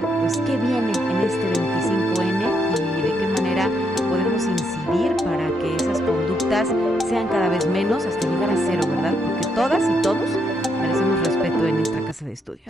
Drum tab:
HH |-x-x-x-x|-x-x-x-x|-x-x-x-x|-x-x-x-x|

HH |-x-x-x-x|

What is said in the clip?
pues qué viene en este 25N y de qué manera podemos incidir para que esas conductas sean cada vez menos hasta llegar a cero, ¿verdad? Porque todas y todos merecemos respeto en nuestra casa de estudios.